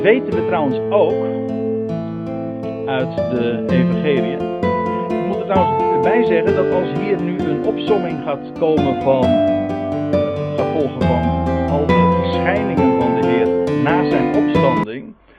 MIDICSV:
0, 0, Header, 1, 3, 480
1, 0, Start_track
1, 0, Tempo, 1153846
1, 131, Time_signature, 3, 2, 24, 8
1, 1092, Tempo, 1063830
1, 1572, Tempo, 924499
1, 4452, Tempo, 884956
1, 7489, End_track
2, 0, Start_track
2, 0, Title_t, "Nylon-string guitar"
2, 0, Program_c, 0, 24
2, 0, Note_on_c, 0, 68, 57
2, 114, Note_off_c, 0, 68, 0
2, 133, Note_on_c, 0, 69, 52
2, 1323, Note_off_c, 0, 69, 0
2, 1340, Note_on_c, 0, 74, 60
2, 1557, Note_off_c, 0, 74, 0
2, 1571, Note_on_c, 0, 72, 56
2, 2039, Note_off_c, 0, 72, 0
2, 2059, Note_on_c, 0, 71, 70
2, 2521, Note_off_c, 0, 71, 0
2, 2541, Note_on_c, 0, 69, 71
2, 3001, Note_off_c, 0, 69, 0
2, 3016, Note_on_c, 0, 67, 68
2, 3477, Note_off_c, 0, 67, 0
2, 3495, Note_on_c, 0, 65, 63
2, 3955, Note_off_c, 0, 65, 0
2, 4211, Note_on_c, 0, 77, 82
2, 4433, Note_off_c, 0, 77, 0
2, 4447, Note_on_c, 0, 76, 91
2, 4915, Note_off_c, 0, 76, 0
2, 4937, Note_on_c, 0, 74, 84
2, 5394, Note_off_c, 0, 74, 0
2, 5414, Note_on_c, 0, 72, 87
2, 5872, Note_off_c, 0, 72, 0
2, 5891, Note_on_c, 0, 71, 88
2, 6353, Note_off_c, 0, 71, 0
2, 6370, Note_on_c, 0, 69, 77
2, 6833, Note_off_c, 0, 69, 0
2, 7333, Note_on_c, 0, 71, 101
2, 7489, Note_off_c, 0, 71, 0
2, 7489, End_track
3, 0, Start_track
3, 0, Title_t, "Nylon-string guitar"
3, 0, Program_c, 1, 24
3, 0, Note_on_c, 1, 52, 49
3, 0, Note_on_c, 1, 56, 32
3, 0, Note_on_c, 1, 62, 35
3, 116, Note_off_c, 1, 56, 0
3, 117, Note_off_c, 1, 62, 0
3, 120, Note_off_c, 1, 52, 0
3, 133, Note_on_c, 1, 45, 46
3, 295, Note_on_c, 1, 57, 32
3, 457, Note_on_c, 1, 60, 31
3, 557, Note_off_c, 1, 57, 0
3, 618, Note_on_c, 1, 57, 35
3, 719, Note_off_c, 1, 60, 0
3, 786, Note_on_c, 1, 52, 29
3, 877, Note_off_c, 1, 57, 0
3, 942, Note_on_c, 1, 60, 35
3, 1034, Note_off_c, 1, 52, 0
3, 1094, Note_on_c, 1, 57, 38
3, 1191, Note_off_c, 1, 60, 0
3, 1261, Note_on_c, 1, 52, 33
3, 1357, Note_off_c, 1, 57, 0
3, 1424, Note_on_c, 1, 57, 33
3, 1516, Note_off_c, 1, 52, 0
3, 1555, Note_off_c, 1, 45, 0
3, 1574, Note_off_c, 1, 57, 0
3, 1574, Note_on_c, 1, 53, 50
3, 1693, Note_on_c, 1, 57, 39
3, 1813, Note_off_c, 1, 57, 0
3, 1819, Note_on_c, 1, 57, 35
3, 1822, Note_on_c, 1, 65, 37
3, 1929, Note_off_c, 1, 57, 0
3, 1929, Note_off_c, 1, 65, 0
3, 1941, Note_on_c, 1, 65, 38
3, 2061, Note_on_c, 1, 57, 42
3, 2133, Note_off_c, 1, 65, 0
3, 2180, Note_on_c, 1, 65, 38
3, 2253, Note_off_c, 1, 57, 0
3, 2300, Note_off_c, 1, 65, 0
3, 2304, Note_on_c, 1, 57, 42
3, 2307, Note_on_c, 1, 65, 46
3, 2412, Note_off_c, 1, 57, 0
3, 2413, Note_off_c, 1, 65, 0
3, 2424, Note_on_c, 1, 57, 39
3, 2665, Note_on_c, 1, 65, 42
3, 2781, Note_off_c, 1, 57, 0
3, 2783, Note_off_c, 1, 65, 0
3, 2787, Note_on_c, 1, 57, 41
3, 2790, Note_on_c, 1, 65, 48
3, 2893, Note_off_c, 1, 57, 0
3, 2895, Note_off_c, 1, 65, 0
3, 2909, Note_on_c, 1, 57, 45
3, 3003, Note_off_c, 1, 53, 0
3, 3025, Note_on_c, 1, 50, 56
3, 3026, Note_off_c, 1, 57, 0
3, 3144, Note_on_c, 1, 59, 40
3, 3261, Note_off_c, 1, 59, 0
3, 3267, Note_on_c, 1, 59, 37
3, 3270, Note_on_c, 1, 65, 42
3, 3372, Note_off_c, 1, 59, 0
3, 3374, Note_off_c, 1, 65, 0
3, 3389, Note_on_c, 1, 62, 41
3, 3508, Note_on_c, 1, 59, 46
3, 3576, Note_off_c, 1, 62, 0
3, 3623, Note_on_c, 1, 62, 43
3, 3696, Note_off_c, 1, 59, 0
3, 3742, Note_on_c, 1, 59, 48
3, 3746, Note_on_c, 1, 65, 51
3, 3814, Note_off_c, 1, 62, 0
3, 3849, Note_off_c, 1, 59, 0
3, 3851, Note_off_c, 1, 65, 0
3, 3863, Note_on_c, 1, 59, 43
3, 4100, Note_on_c, 1, 62, 44
3, 4211, Note_off_c, 1, 59, 0
3, 4217, Note_on_c, 1, 59, 48
3, 4220, Note_on_c, 1, 65, 48
3, 4287, Note_off_c, 1, 62, 0
3, 4322, Note_off_c, 1, 59, 0
3, 4324, Note_off_c, 1, 65, 0
3, 4335, Note_on_c, 1, 59, 50
3, 4431, Note_off_c, 1, 50, 0
3, 4452, Note_off_c, 1, 59, 0
3, 4456, Note_on_c, 1, 43, 64
3, 4581, Note_on_c, 1, 59, 45
3, 4693, Note_off_c, 1, 59, 0
3, 4699, Note_on_c, 1, 59, 42
3, 4703, Note_on_c, 1, 67, 45
3, 4808, Note_off_c, 1, 59, 0
3, 4809, Note_off_c, 1, 67, 0
3, 4822, Note_on_c, 1, 50, 50
3, 4942, Note_on_c, 1, 59, 50
3, 5012, Note_off_c, 1, 50, 0
3, 5063, Note_on_c, 1, 50, 46
3, 5132, Note_off_c, 1, 59, 0
3, 5180, Note_on_c, 1, 59, 52
3, 5184, Note_on_c, 1, 67, 58
3, 5252, Note_off_c, 1, 50, 0
3, 5287, Note_off_c, 1, 59, 0
3, 5289, Note_off_c, 1, 67, 0
3, 5301, Note_on_c, 1, 59, 48
3, 5398, Note_off_c, 1, 43, 0
3, 5419, Note_off_c, 1, 59, 0
3, 5420, Note_on_c, 1, 40, 68
3, 5535, Note_on_c, 1, 60, 48
3, 5652, Note_off_c, 1, 60, 0
3, 5659, Note_on_c, 1, 60, 50
3, 5662, Note_on_c, 1, 67, 58
3, 5765, Note_off_c, 1, 60, 0
3, 5767, Note_off_c, 1, 67, 0
3, 5778, Note_on_c, 1, 52, 54
3, 5883, Note_off_c, 1, 40, 0
3, 5895, Note_on_c, 1, 41, 66
3, 5897, Note_off_c, 1, 52, 0
3, 6016, Note_on_c, 1, 60, 54
3, 6122, Note_off_c, 1, 60, 0
3, 6129, Note_on_c, 1, 60, 46
3, 6132, Note_on_c, 1, 65, 50
3, 6240, Note_off_c, 1, 60, 0
3, 6242, Note_off_c, 1, 65, 0
3, 6255, Note_on_c, 1, 48, 51
3, 6375, Note_on_c, 1, 60, 56
3, 6449, Note_off_c, 1, 48, 0
3, 6497, Note_on_c, 1, 48, 54
3, 6568, Note_off_c, 1, 60, 0
3, 6616, Note_on_c, 1, 60, 60
3, 6618, Note_on_c, 1, 65, 60
3, 6690, Note_off_c, 1, 48, 0
3, 6725, Note_off_c, 1, 60, 0
3, 6726, Note_off_c, 1, 65, 0
3, 6742, Note_on_c, 1, 60, 51
3, 6836, Note_off_c, 1, 41, 0
3, 6858, Note_on_c, 1, 50, 82
3, 6860, Note_off_c, 1, 60, 0
3, 6975, Note_on_c, 1, 59, 56
3, 7089, Note_off_c, 1, 59, 0
3, 7095, Note_on_c, 1, 59, 57
3, 7098, Note_on_c, 1, 65, 62
3, 7203, Note_off_c, 1, 59, 0
3, 7204, Note_off_c, 1, 65, 0
3, 7219, Note_on_c, 1, 62, 62
3, 7320, Note_off_c, 1, 50, 0
3, 7336, Note_off_c, 1, 62, 0
3, 7338, Note_on_c, 1, 52, 72
3, 7452, Note_on_c, 1, 56, 58
3, 7489, Note_off_c, 1, 52, 0
3, 7489, Note_off_c, 1, 56, 0
3, 7489, End_track
0, 0, End_of_file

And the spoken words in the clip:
weten we trouwens ook uit de Evangelie. Ik moet er trouwens bij zeggen dat als hier nu een opsomming gaat komen van. Uh, gaat volgen van al de verschijningen van de Heer na zijn opstanding.